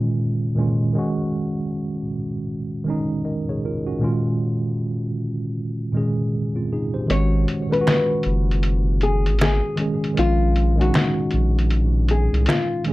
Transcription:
Already playing: A#2 D#3 G#3 C#4 F4
0.55 A#2 D#3 G#3 C#4
0.60 F4
0.93 D#3 G#3 C#4
0.98 F#4
2.84 D#3 G#3 C#4
2.90 D#4
3.25 A#4 D#5
3.49 G#4 C#5
3.65 F4 A#4
3.87 C#4 F#4
3.99 A#2 D#3 G#3
4.03 C#4 F4
5.92 A#2 D#3 G#3 C#4
5.97 G#4
6.56 C4 F4
6.73 D#4 G#4
6.94 G4 C5
7.08 G#1 D#3 G#3 C#4 C#5, closed hi-hat
7.13 F#4
7.48 closed hi-hat
7.69 D#3 G#3 C#4 B4
7.73 F4, closed hi-hat
7.81 F#4
7.87 finger snap, snare, closed hi-hat
8.23 F#1, closed hi-hat
8.51 closed hi-hat
8.63 closed hi-hat
9.01 G#4, closed hi-hat
9.25 G#1, closed hi-hat
9.39 G#4, finger snap, snare, closed hi-hat
9.76 D#3 G#3 C#4, closed hi-hat
9.81 G#4
10.04 closed hi-hat
10.14 D#3 G#3 C#4, closed hi-hat
10.18 A#1 F4
10.56 closed hi-hat
10.76 D#3 G#3 C#4
10.81 D#4 F#4, closed hi-hat
10.94 finger snap, snare, closed hi-hat
11.31 A#1, closed hi-hat
11.59 closed hi-hat
11.70 closed hi-hat
12.09 G#4, closed hi-hat
12.33 C2, closed hi-hat
12.46 F4, finger snap, snare, closed hi-hat
12.84 D#3 G#3 C#4, closed hi-hat

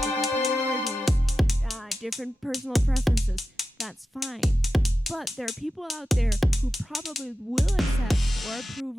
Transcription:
Already playing: D4 C5 G5
0.03 closed hi-hat
0.15 C6
0.24 closed hi-hat
0.45 closed hi-hat
0.87 closed hi-hat
1.08 kick, closed hi-hat
1.29 closed hi-hat
1.39 kick
1.50 closed hi-hat
1.71 closed hi-hat
1.92 closed hi-hat
2.12 closed hi-hat
2.54 closed hi-hat
2.75 kick, closed hi-hat
2.96 closed hi-hat
3.07 kick
3.17 closed hi-hat
3.38 closed hi-hat
3.59 closed hi-hat
3.80 closed hi-hat
4.22 closed hi-hat
4.43 kick, closed hi-hat
4.64 closed hi-hat
4.75 kick
4.85 closed hi-hat
5.06 closed hi-hat
5.27 closed hi-hat
5.48 closed hi-hat
5.90 closed hi-hat
6.11 kick, closed hi-hat
6.32 closed hi-hat
6.43 kick
6.53 closed hi-hat
6.74 closed hi-hat
6.95 closed hi-hat
7.05 closed hi-hat
7.16 closed hi-hat
7.58 kick, closed hi-hat
7.68 closed hi-hat
7.79 kick, snare
8.10 kick, crash

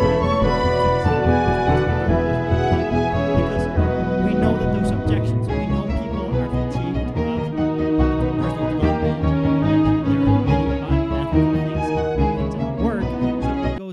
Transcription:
Already playing: E3 B3 C#4 E4 A4 B4 C#5 E5 A5 B5
0.01 E1 E2 C#3
0.22 E1 E2 A3 B3 C#5 C#6
0.43 E1 E2 D3 E3 F#4 B4 D5 F#5 B5
0.63 E1 E2 B3
0.84 E1 E2 C#3 F#3
1.05 E1 E2 D3 B3 A4 A5
1.25 E1 E2 E3 B3 G#4 G#5
1.47 E1 E2 F#3 D4
1.67 E1 E2 D3 E4 F#4 F#5
1.88 E1 E2 A3 B3 A4
2.08 E1 E2 E3 B3 G#4 B4 E5 G#5
2.30 E1 E2 B3
2.49 E1 E2 G#3 C#4 F#4 F#5
2.70 E1 E2 E3 B3
2.80 E4 E5
2.91 E1 E2 E3 B3 G#4 E5 G#5
3.12 E1 E2 G#3 C#4 E4 C#5
3.35 E1 E2 E3 F#4
3.54 E1 E2 B3 B4
3.76 E1 E2 D#3 F#3 B3 F#4 B4 D#5 F#5
3.98 E1 E2 B3
4.20 E1 D#2 F#3 C#4
4.41 E1 D#3 B3
4.62 E1 G#2 E3 B3
4.84 E1 F#3 D#4
4.95 F#2
5.05 E1 A2 D#3 E4
5.26 E1 B3
5.48 C#2 C#3 G#3 G#4 C#5
5.69 C#2 C#3 E4 C#5
5.89 C#2 C#3 A#3 A#4 C#5 E5
6.10 C#2 C#3 G#4 C#5
6.31 B1 B2 B3 G#4 B4
6.52 B1 B2 D#4 D#5
6.73 B1 B2 C#4 D#5 G#5
6.94 B1 B2 G#4 D#5
7.05 B3
7.14 D#2 D#3 A#3 A#4
7.36 D#2 D#3 D#4 D#5
7.56 D#2 D#3 D#4 F#4 A#4 F#5
7.79 D#2 D#3 F#4 D#5
7.99 B1 B2 F#4
8.20 B1 B2 C#4 B4
8.40 B1 B2 G#4 B4 C#5
8.60 B1 B2 F#4 B4
8.81 D#2 D#3 A#3 G4
9.01 D#2 D#3 C#4 A#4
9.22 D#2 D#3 C#4 G4 A#4 C#5
9.43 D#2 D#3 D#4 A#4
9.63 G#1 G#2 D#4 G#4
9.84 G#1 G#2 B3 G#4
10.05 G#1 G#2 C#4 G#4 B4
10.26 G#1 G#2 D#4 G#4
10.37 B3
10.47 C#2 C#3 C#4 G#4 A#4
10.68 C#2 C#3 C#4 C#5
10.89 C#2 C#3 E4 G#4 E5
11.11 C#2 C#3 E4 C#5
11.31 D#2 D#3 D#4 F#4 A#4
11.53 D#2 D#3 D#4 D#5
11.74 D#2 D#3 A#4 G#5
11.95 D#2 D#3 F#4 F#5
12.15 C#2 C#3 G#3 E4 G#4
12.37 C#2 C#3 C#4 C#5
12.57 C#2 C#3 A#3 C#4 G#4 E5
12.78 C#2 C#3 E4 C#5
13.00 B1 B2 B3 D#4 B4
13.21 B1 B2 G#3 D#5
13.41 B1 B2 C#4 G#4 G#5
13.62 B1 B2 D#4 D#5

